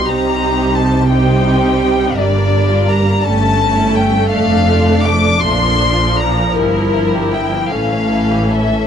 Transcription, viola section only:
\new Staff \with { instrumentName = "Viola section" } { \time 6/8 \key c \dorian \tempo 4. = 55 << { ees'4. ees'4. | \key a \phrygian d'4. cis'4. | d'2. | e'4. cis'4. | } \\ { g4. g4. | g4. a4.~ | a4. f4.~ | f4. e4. | } >> }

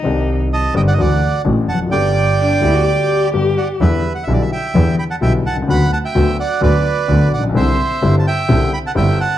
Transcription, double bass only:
\new Staff \with { instrumentName = "Double bass" } { \clef bass \time 4/4 \key g \major \tempo 4 = 128 c,4. g,,8 d,8 r8 a,,8 f,,8 | g,,4. d,8 r2 | \key e \minor e,8 r8 b,,8 r8 e,8 r8 b,,8 c,8 | d,8 r8 d,8 r8 d,8 r8 d,8 ais,,8 |
c,8 r8 g,,8 r8 c,8 r8 g,,8 r8 | }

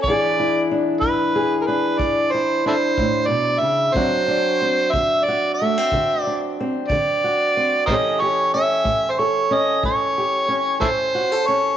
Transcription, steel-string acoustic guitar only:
\new Staff \with { instrumentName = "Steel-string acoustic guitar" } { \time 12/8 \key d \major \tempo 4. = 61 << { <e d' e' gis'>8 e'8 d'4 gis'8 d'4 e'8 d'2 | <fis c' d' fis'>8 d'8 c'4 fis'8 a16 c'8. d'8 c'4 fis'8 c'8 | <e cis' g' a'>8 g'8 cis'4 a'8 cis'4 g'8 cis'4 fis'16 a'16 cis'8 | } \\ { e,4 r8 e,4 r8 e,4 r8 a,8 b,8 cis8 | d4 r8 d4 r8 d4 r8 d4 r8 | a,4 r8 a,4 r8 a,4 r8 a,4 r8 | } >> }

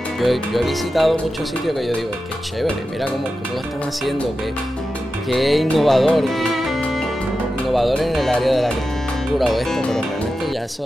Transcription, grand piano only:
\new Staff \with { instrumentName = "Grand piano" } { \time 4/4 \key g \major \tempo 4 = 160 <ees ees' ees''>8 <f gis' cis''>4 <ees ees' ees''>4 <a a' cis''>4 <d d' d''>8~ | <d d' d''>8 <f f' a'>4 <f f' a'>4 <f f' a'>4 <d d' d''>8 | <d d' d''>8 <f f' g'>4 <d d' d''>4 <f f' g'>4 <c c' c''>8~ | <c c' c''>8 <e e' g'>4 <e e' g'>4 <e e' g'>4 <c c' c''>8 |
<c c' c''>8 <e e' g'>4 <c c' c''>4 <fis fis' a'>4 <b, b b'>8 | r8 <d d' fis'>4 <d d' fis'>4 <d d' fis'>4 <c c' c''>8 | <c c' c''>4 <e e' g'>8 <c c' c''>4 <e e' g'>4 <c c' c''>8 | }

